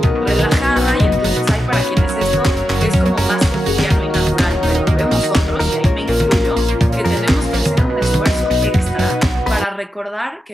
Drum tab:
HH |x-oxxxoxxxoxx-ox|xxoxxxoxxxoxo-ox|x-oxxxoxxxoxx-ox|x-oxxxoxxxoxo-ox|
CP |----x-------x---|----x-x---------|----x-------x---|----x-------x---|
SD |----o-------o---|----o-------o--o|----o-------o---|----o-------o---|
T1 |---o------------|---o---o-----o-o|---o------------|---o-----------o|
BD |o---o---o---o---|o---o---o---o---|o---o---o---o---|o---o---o---o---|

HH |x-oxxxoxxxoxx-ox|
CP |----x-------x---|
SD |----o-------o---|
T1 |---o------------|
BD |o---o---o---o---|